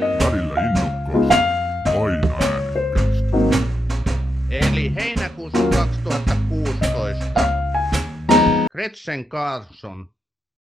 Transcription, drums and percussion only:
0, 0, Header, 1, 2, 480
1, 0, Start_track
1, 0, Tempo, 551471
1, 656, Time_signature, 4, 2, 24, 8
1, 7551, End_track
2, 0, Start_track
2, 0, Title_t, "Drums"
2, 170, Note_on_c, 9, 38, 49
2, 172, Note_on_c, 9, 44, 53
2, 173, Note_on_c, 9, 36, 17
2, 257, Note_off_c, 9, 38, 0
2, 259, Note_off_c, 9, 44, 0
2, 260, Note_off_c, 9, 36, 0
2, 653, Note_on_c, 9, 25, 40
2, 653, Note_on_c, 9, 36, 23
2, 653, Note_on_c, 9, 38, 36
2, 740, Note_off_c, 9, 38, 0
2, 741, Note_off_c, 9, 36, 0
2, 1134, Note_on_c, 9, 36, 17
2, 1134, Note_on_c, 9, 38, 49
2, 1136, Note_on_c, 9, 44, 45
2, 1221, Note_off_c, 9, 36, 0
2, 1221, Note_off_c, 9, 38, 0
2, 1223, Note_off_c, 9, 44, 0
2, 1612, Note_off_c, 9, 25, 0
2, 1612, Note_on_c, 9, 25, 45
2, 1612, Note_on_c, 9, 38, 37
2, 1614, Note_on_c, 9, 36, 20
2, 1699, Note_off_c, 9, 38, 0
2, 1701, Note_off_c, 9, 36, 0
2, 1940, Note_on_c, 9, 36, 51
2, 2027, Note_off_c, 9, 36, 0
2, 2093, Note_on_c, 9, 38, 50
2, 2094, Note_on_c, 9, 36, 19
2, 2094, Note_on_c, 9, 44, 49
2, 2180, Note_off_c, 9, 38, 0
2, 2181, Note_off_c, 9, 36, 0
2, 2181, Note_off_c, 9, 44, 0
2, 2577, Note_on_c, 9, 36, 23
2, 2585, Note_off_c, 9, 25, 0
2, 2585, Note_on_c, 9, 25, 44
2, 2585, Note_on_c, 9, 38, 37
2, 2664, Note_off_c, 9, 36, 0
2, 2672, Note_off_c, 9, 38, 0
2, 3057, Note_on_c, 9, 36, 14
2, 3061, Note_on_c, 9, 38, 49
2, 3063, Note_on_c, 9, 44, 49
2, 3144, Note_off_c, 9, 36, 0
2, 3148, Note_off_c, 9, 38, 0
2, 3150, Note_off_c, 9, 44, 0
2, 3389, Note_on_c, 9, 38, 31
2, 3476, Note_off_c, 9, 38, 0
2, 3535, Note_off_c, 9, 25, 0
2, 3535, Note_on_c, 9, 25, 37
2, 3535, Note_on_c, 9, 36, 22
2, 3535, Note_on_c, 9, 38, 34
2, 3622, Note_off_c, 9, 36, 0
2, 3623, Note_off_c, 9, 38, 0
2, 4014, Note_on_c, 9, 36, 18
2, 4016, Note_on_c, 9, 38, 49
2, 4018, Note_on_c, 9, 44, 57
2, 4101, Note_off_c, 9, 36, 0
2, 4103, Note_off_c, 9, 38, 0
2, 4105, Note_off_c, 9, 44, 0
2, 4343, Note_on_c, 9, 38, 31
2, 4430, Note_off_c, 9, 38, 0
2, 4493, Note_off_c, 9, 25, 0
2, 4493, Note_on_c, 9, 25, 38
2, 4493, Note_on_c, 9, 38, 37
2, 4494, Note_on_c, 9, 36, 17
2, 4580, Note_off_c, 9, 38, 0
2, 4581, Note_off_c, 9, 36, 0
2, 4824, Note_on_c, 9, 38, 37
2, 4911, Note_off_c, 9, 38, 0
2, 4974, Note_on_c, 9, 36, 21
2, 4975, Note_on_c, 9, 38, 44
2, 4977, Note_on_c, 9, 44, 45
2, 5061, Note_off_c, 9, 36, 0
2, 5062, Note_off_c, 9, 38, 0
2, 5064, Note_off_c, 9, 44, 0
2, 5306, Note_on_c, 9, 38, 32
2, 5393, Note_off_c, 9, 38, 0
2, 5455, Note_on_c, 9, 36, 18
2, 5456, Note_off_c, 9, 25, 0
2, 5456, Note_on_c, 9, 25, 37
2, 5456, Note_on_c, 9, 38, 35
2, 5543, Note_off_c, 9, 36, 0
2, 5543, Note_off_c, 9, 38, 0
2, 5787, Note_on_c, 9, 38, 29
2, 5874, Note_off_c, 9, 38, 0
2, 5937, Note_on_c, 9, 36, 22
2, 5940, Note_on_c, 9, 38, 49
2, 5942, Note_on_c, 9, 44, 47
2, 6024, Note_off_c, 9, 36, 0
2, 6027, Note_off_c, 9, 38, 0
2, 6029, Note_off_c, 9, 44, 0
2, 6270, Note_on_c, 9, 38, 28
2, 6357, Note_off_c, 9, 38, 0
2, 6416, Note_on_c, 9, 36, 21
2, 6417, Note_off_c, 9, 25, 0
2, 6417, Note_on_c, 9, 25, 39
2, 6417, Note_on_c, 9, 38, 37
2, 6503, Note_off_c, 9, 36, 0
2, 6504, Note_off_c, 9, 38, 0
2, 6898, Note_on_c, 9, 36, 21
2, 6900, Note_on_c, 9, 38, 49
2, 6902, Note_on_c, 9, 44, 49
2, 6985, Note_off_c, 9, 36, 0
2, 6987, Note_off_c, 9, 38, 0
2, 6989, Note_off_c, 9, 44, 0
2, 7226, Note_on_c, 9, 38, 62
2, 7228, Note_on_c, 9, 51, 55
2, 7313, Note_off_c, 9, 38, 0
2, 7315, Note_off_c, 9, 51, 0
2, 7387, Note_off_c, 9, 25, 0
2, 7387, Note_on_c, 9, 25, 45
2, 7551, Note_off_c, 9, 25, 0
2, 7551, End_track
0, 0, End_of_file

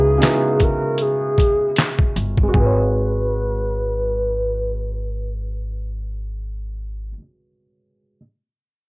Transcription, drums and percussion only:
0, 0, Header, 1, 2, 480
1, 0, Start_track
1, 0, Key_signature, 5, "minor"
1, 0, Tempo, 779221
1, 1567, Time_signature, 4, 2, 24, 8
1, 5472, End_track
2, 0, Start_track
2, 0, Title_t, "Drums"
2, 135, Note_on_c, 9, 42, 72
2, 143, Note_on_c, 9, 38, 96
2, 147, Note_on_c, 9, 39, 81
2, 196, Note_off_c, 9, 42, 0
2, 205, Note_off_c, 9, 38, 0
2, 209, Note_off_c, 9, 39, 0
2, 369, Note_on_c, 9, 42, 58
2, 373, Note_on_c, 9, 36, 74
2, 430, Note_off_c, 9, 42, 0
2, 434, Note_off_c, 9, 36, 0
2, 604, Note_on_c, 9, 42, 67
2, 666, Note_off_c, 9, 42, 0
2, 850, Note_on_c, 9, 36, 83
2, 860, Note_on_c, 9, 42, 53
2, 912, Note_off_c, 9, 36, 0
2, 922, Note_off_c, 9, 42, 0
2, 1086, Note_on_c, 9, 42, 70
2, 1100, Note_on_c, 9, 38, 103
2, 1104, Note_on_c, 9, 39, 87
2, 1148, Note_off_c, 9, 42, 0
2, 1161, Note_off_c, 9, 38, 0
2, 1165, Note_off_c, 9, 39, 0
2, 1224, Note_on_c, 9, 36, 80
2, 1286, Note_off_c, 9, 36, 0
2, 1333, Note_on_c, 9, 42, 58
2, 1395, Note_off_c, 9, 42, 0
2, 1464, Note_on_c, 9, 36, 74
2, 1525, Note_off_c, 9, 36, 0
2, 1566, Note_on_c, 9, 36, 83
2, 1627, Note_off_c, 9, 36, 0
2, 5472, End_track
0, 0, End_of_file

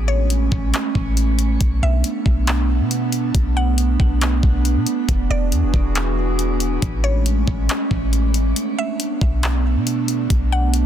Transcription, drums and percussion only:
0, 0, Header, 1, 2, 480
1, 0, Start_track
1, 0, Tempo, 434783
1, 1772, Time_signature, 4, 2, 24, 8
1, 11979, End_track
2, 0, Start_track
2, 0, Title_t, "Drums"
2, 333, Note_on_c, 9, 42, 61
2, 444, Note_off_c, 9, 42, 0
2, 573, Note_on_c, 9, 36, 96
2, 683, Note_off_c, 9, 36, 0
2, 813, Note_on_c, 9, 42, 78
2, 824, Note_on_c, 9, 39, 114
2, 923, Note_off_c, 9, 42, 0
2, 935, Note_off_c, 9, 39, 0
2, 1051, Note_on_c, 9, 36, 89
2, 1162, Note_off_c, 9, 36, 0
2, 1292, Note_on_c, 9, 42, 72
2, 1403, Note_off_c, 9, 42, 0
2, 1530, Note_on_c, 9, 42, 67
2, 1641, Note_off_c, 9, 42, 0
2, 1773, Note_on_c, 9, 36, 103
2, 1773, Note_on_c, 9, 42, 81
2, 1883, Note_off_c, 9, 36, 0
2, 1883, Note_off_c, 9, 42, 0
2, 2253, Note_on_c, 9, 42, 61
2, 2364, Note_off_c, 9, 42, 0
2, 2492, Note_on_c, 9, 36, 92
2, 2603, Note_off_c, 9, 36, 0
2, 2731, Note_on_c, 9, 42, 81
2, 2743, Note_on_c, 9, 39, 116
2, 2841, Note_off_c, 9, 42, 0
2, 2853, Note_off_c, 9, 39, 0
2, 3212, Note_on_c, 9, 42, 73
2, 3323, Note_off_c, 9, 42, 0
2, 3449, Note_on_c, 9, 42, 64
2, 3560, Note_off_c, 9, 42, 0
2, 3694, Note_on_c, 9, 36, 107
2, 3694, Note_on_c, 9, 42, 81
2, 3804, Note_off_c, 9, 36, 0
2, 3805, Note_off_c, 9, 42, 0
2, 4172, Note_on_c, 9, 42, 61
2, 4283, Note_off_c, 9, 42, 0
2, 4413, Note_on_c, 9, 36, 97
2, 4523, Note_off_c, 9, 36, 0
2, 4653, Note_on_c, 9, 42, 78
2, 4664, Note_on_c, 9, 39, 114
2, 4763, Note_off_c, 9, 42, 0
2, 4775, Note_off_c, 9, 39, 0
2, 4892, Note_on_c, 9, 36, 91
2, 5003, Note_off_c, 9, 36, 0
2, 5134, Note_on_c, 9, 42, 69
2, 5245, Note_off_c, 9, 42, 0
2, 5371, Note_on_c, 9, 42, 66
2, 5482, Note_off_c, 9, 42, 0
2, 5615, Note_on_c, 9, 36, 105
2, 5615, Note_on_c, 9, 42, 79
2, 5725, Note_off_c, 9, 36, 0
2, 5726, Note_off_c, 9, 42, 0
2, 6096, Note_on_c, 9, 42, 59
2, 6206, Note_off_c, 9, 42, 0
2, 6334, Note_on_c, 9, 36, 96
2, 6444, Note_off_c, 9, 36, 0
2, 6573, Note_on_c, 9, 42, 76
2, 6585, Note_on_c, 9, 39, 114
2, 6684, Note_off_c, 9, 42, 0
2, 6695, Note_off_c, 9, 39, 0
2, 7054, Note_on_c, 9, 42, 71
2, 7164, Note_off_c, 9, 42, 0
2, 7290, Note_on_c, 9, 42, 66
2, 7400, Note_off_c, 9, 42, 0
2, 7533, Note_on_c, 9, 36, 105
2, 7533, Note_on_c, 9, 42, 81
2, 7643, Note_off_c, 9, 36, 0
2, 7643, Note_off_c, 9, 42, 0
2, 8014, Note_on_c, 9, 42, 59
2, 8124, Note_off_c, 9, 42, 0
2, 8253, Note_on_c, 9, 36, 96
2, 8363, Note_off_c, 9, 36, 0
2, 8492, Note_on_c, 9, 42, 78
2, 8504, Note_on_c, 9, 39, 116
2, 8603, Note_off_c, 9, 42, 0
2, 8614, Note_off_c, 9, 39, 0
2, 8732, Note_on_c, 9, 36, 88
2, 8842, Note_off_c, 9, 36, 0
2, 8974, Note_on_c, 9, 42, 72
2, 9085, Note_off_c, 9, 42, 0
2, 9211, Note_on_c, 9, 42, 64
2, 9321, Note_off_c, 9, 42, 0
2, 9454, Note_on_c, 9, 42, 82
2, 9564, Note_off_c, 9, 42, 0
2, 9933, Note_on_c, 9, 42, 58
2, 10043, Note_off_c, 9, 42, 0
2, 10173, Note_on_c, 9, 36, 93
2, 10283, Note_off_c, 9, 36, 0
2, 10412, Note_on_c, 9, 42, 76
2, 10424, Note_on_c, 9, 39, 114
2, 10522, Note_off_c, 9, 42, 0
2, 10534, Note_off_c, 9, 39, 0
2, 10894, Note_on_c, 9, 42, 72
2, 11004, Note_off_c, 9, 42, 0
2, 11131, Note_on_c, 9, 42, 67
2, 11241, Note_off_c, 9, 42, 0
2, 11374, Note_on_c, 9, 36, 103
2, 11374, Note_on_c, 9, 42, 79
2, 11484, Note_off_c, 9, 36, 0
2, 11484, Note_off_c, 9, 42, 0
2, 11852, Note_on_c, 9, 42, 60
2, 11962, Note_off_c, 9, 42, 0
2, 11979, End_track
0, 0, End_of_file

